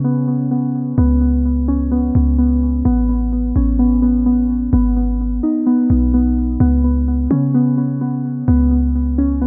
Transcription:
0.00 0.94 C#3 loud
0.00 1.21 C#4 medium
0.04 0.26 B3 medium
0.28 0.50 B3 medium
0.51 0.97 B3 medium
0.98 2.11 C#2 loud
0.98 1.20 B3 loud
1.21 1.90 B3 medium
1.68 2.85 C#4 medium
1.91 2.14 B3 medium
2.15 2.83 C#2 loud
2.15 2.37 B3 medium
2.38 2.84 B3 medium
2.85 3.53 A1 loud
2.85 3.08 B3 loud
3.09 3.78 B3 medium
3.56 4.69 A1 loud
3.56 4.73 C#4 medium
3.79 4.01 B3 medium
4.02 4.25 B3 medium
4.26 4.72 B3 medium
4.73 5.40 G#1 loud
4.73 4.95 B3 medium
4.96 5.65 B3 medium
5.43 6.60 D#4 medium
5.66 5.89 B3 medium
5.90 6.58 B1 loud
5.90 6.13 B3 medium
6.14 6.59 B3 medium
6.60 7.28 C#2 loud
6.60 6.83 B3 loud
6.84 7.53 B3 medium
7.30 8.44 C#3 loud
7.30 8.71 C#4 medium
7.54 7.76 B3 medium
7.78 8.00 B3 medium
8.01 8.47 B3 medium
8.48 9.47 C#2 loud
8.48 8.70 B3 medium
8.71 9.40 B3 medium
9.18 9.47 C#4 medium
9.41 9.47 B3 medium

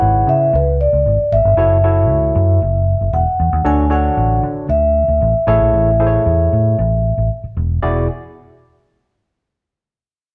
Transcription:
0.00 0.23 G#1 medium
0.00 0.24 C#3 medium
0.00 0.51 E4 medium
0.00 0.51 G#4 medium
0.00 0.51 B4 medium
0.00 0.55 C#5 medium
0.00 0.30 F#5 medium
0.27 0.49 C#3 loud
0.27 0.55 E5 loud
0.53 0.86 C#2 loud
0.53 0.67 B4 medium
0.81 1.34 D5 medium
0.93 1.03 C#2 medium
1.06 1.16 G#1 medium
1.32 1.42 G#1 medium
1.32 3.19 E5 medium
1.45 1.55 G1 loud
1.57 2.09 F#1 loud
1.57 1.76 E4 medium
1.57 1.76 F#4 medium
1.57 1.76 A4 medium
1.57 1.77 C#5 medium
1.84 2.59 E4 medium
1.84 2.59 F#4 medium
1.84 2.59 A4 medium
1.84 2.60 C#5 medium
2.09 2.31 C#2 medium
2.35 2.57 F#2 loud
2.62 2.94 F#1 medium
3.01 3.11 F#1 medium
3.13 3.24 E1 medium
3.13 3.67 F#5 medium
3.40 3.50 E2 medium
3.53 3.63 D#2 loud
3.65 4.08 D2 loud
3.65 4.39 D3 medium
3.65 3.84 D4 medium
3.65 3.84 F#4 medium
3.65 3.84 A4 medium
3.65 3.84 C#5 medium
3.65 3.93 G#5 loud
3.90 4.66 D4 medium
3.90 4.66 F#4 medium
3.90 4.67 A4 medium
3.90 4.67 C#5 medium
3.90 4.40 F#5 medium
4.17 4.39 A1 medium
4.43 4.65 D3 loud
4.69 5.01 D2 loud
4.69 5.47 E5 loud
5.08 5.19 D2 medium
5.21 5.32 A1 medium
5.47 5.58 A1 medium
5.47 6.22 A2 medium
5.47 5.89 E4 medium
5.47 5.89 G#4 medium
5.47 5.89 A4 medium
5.47 5.89 C#5 medium
5.47 7.26 E5 loud
5.60 5.71 A#1 medium
5.74 6.17 A1 loud
6.00 6.75 E4 medium
6.00 6.75 G#4 medium
6.00 6.76 A4 medium
6.00 6.06 C5 medium
6.06 6.79 C#5 medium
6.26 6.47 E2 medium
6.53 6.74 A2 medium
6.79 7.11 A1 loud
7.18 7.28 A1 medium
7.44 muted fingered electric bass stroke soft
7.57 7.78 E1 medium
7.82 8.07 E1 medium
7.82 8.07 E2 medium
7.82 8.07 E4 medium
7.82 8.07 F#4 medium
7.82 8.07 G#4 medium
7.82 8.07 D5 medium

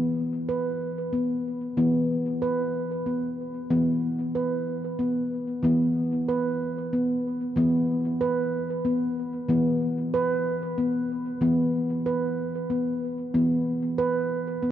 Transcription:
0.00 1.74 E3 medium
0.00 0.49 B3 medium
0.49 1.13 B4 medium
1.13 1.76 B3 medium
1.77 3.66 E3 medium
1.77 2.42 B3 medium
2.42 3.06 B4 medium
3.06 3.70 B3 medium
3.70 5.60 E3 medium
3.70 4.35 B3 medium
4.35 4.99 B4 medium
4.99 5.63 B3 medium
5.63 7.52 E3 medium
5.63 6.28 B3 medium
6.28 6.92 B4 medium
6.93 7.56 B3 medium
7.56 9.45 E3 medium
7.56 8.21 B3 medium
8.21 8.85 B4 medium
8.85 9.48 B3 medium
9.49 11.37 E3 medium
9.49 10.13 B3 medium
10.13 10.77 B4 medium
10.78 11.40 B3 medium
11.41 13.30 E3 medium
11.41 12.05 B3 medium
12.06 12.70 B4 medium
12.70 13.33 B3 medium
13.34 14.71 E3 medium
13.34 13.98 B3 medium
13.98 14.62 B4 medium
14.63 14.71 B3 medium

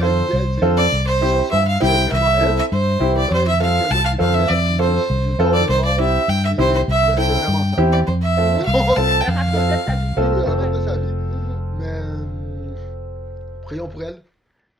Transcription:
0.00 0.21 F2 medium
0.00 0.23 C4 medium
0.00 0.24 F4 medium
0.00 0.24 A4 medium
0.00 0.58 C5 medium
0.33 0.57 C2 medium
0.62 0.86 F2 loud
0.62 0.83 C4 medium
0.62 0.83 F4 medium
0.62 0.83 A4 loud
0.77 1.05 D5 loud
0.92 1.40 C2 medium
1.07 1.49 C5 medium
1.21 1.43 C4 medium
1.21 1.43 E4 medium
1.21 1.43 G4 medium
1.51 1.76 G2 medium
1.51 1.65 E5 medium
1.67 1.81 F5 medium
1.80 2.06 C2 loud
1.80 2.02 C4 medium
1.80 2.02 E4 medium
1.80 2.02 G4 medium
1.80 2.10 G5 loud
2.12 2.60 C2 medium
2.12 2.54 E5 loud
2.40 2.62 C4 medium
2.40 2.62 E4 medium
2.40 2.62 A4 medium
2.59 2.65 E5 medium
2.72 2.96 G2 medium
2.72 3.13 C5 medium
3.00 3.24 C2 medium
3.00 3.21 C4 medium
3.00 3.22 E4 medium
3.00 3.22 G4 medium
3.17 3.30 D5 medium
3.31 3.78 F2 medium
3.31 3.46 C5 medium
3.47 3.60 E5 medium
3.60 3.81 C4 medium
3.60 3.81 F4 medium
3.60 3.81 A4 medium
3.60 3.92 F5 medium
3.91 4.14 C2 medium
3.91 4.05 A5 loud
4.05 4.12 F5 medium
4.18 4.44 F2 loud
4.18 4.40 C4 medium
4.18 4.40 F4 medium
4.18 4.41 A4 medium
4.18 4.36 F5 medium
4.34 4.50 E5 medium
4.49 4.98 F2 medium
4.49 4.79 D5 loud
4.79 5.00 C4 medium
4.79 5.00 F4 medium
4.79 5.00 A4 medium
4.79 5.36 C5 medium
5.10 5.34 C2 medium
5.39 5.63 F2 medium
5.39 5.60 C4 medium
5.39 5.60 F4 medium
5.39 5.60 A4 loud
5.53 5.68 D5 medium
5.69 6.17 C2 loud
5.69 5.83 C5 medium
5.84 5.98 D5 medium
5.98 6.19 C4 medium
5.98 6.20 E4 medium
5.98 6.20 G4 medium
5.98 6.31 E5 medium
6.28 6.52 G2 medium
6.28 6.44 G5 medium
6.45 6.51 E5 medium
6.58 6.82 C2 medium
6.58 6.79 C4 medium
6.58 6.79 E4 medium
6.58 6.79 G4 medium
6.58 6.73 C5 medium
6.75 6.82 C5 medium
6.88 7.36 C2 loud
6.88 7.17 E5 loud
7.17 7.38 C4 medium
7.17 7.38 E4 medium
7.17 7.39 A4 medium
7.17 7.74 G5 medium
7.48 7.72 G2 medium
7.77 8.01 E2 medium
7.77 7.98 C4 medium
7.77 7.99 E4 medium
7.77 7.99 G4 loud
7.92 7.99 D5 medium
8.07 8.55 F2 medium
8.07 8.14 C5 medium
8.21 8.63 E5 medium
8.37 8.58 C4 medium
8.37 8.58 F4 medium
8.37 8.59 A4 medium
8.66 8.91 C2 loud
8.66 8.98 F5 medium
8.96 9.21 C2 medium
8.96 9.18 C4 medium
8.96 9.18 F4 medium
8.96 9.18 A4 medium
8.96 9.22 A5 loud
9.20 9.29 G5 medium
9.28 9.75 F2 medium
9.28 10.17 F5 medium
9.57 9.77 C4 medium
9.57 9.78 F4 medium
9.57 9.78 A4 medium
9.88 10.11 C2 medium
10.17 10.40 C2 medium
10.17 10.37 C4 medium
10.17 10.37 F4 medium
10.17 10.38 A4 medium
10.43 14.07 F1 medium
10.43 14.04 C4 medium
10.43 14.06 F4 medium
10.47 14.08 A4 medium

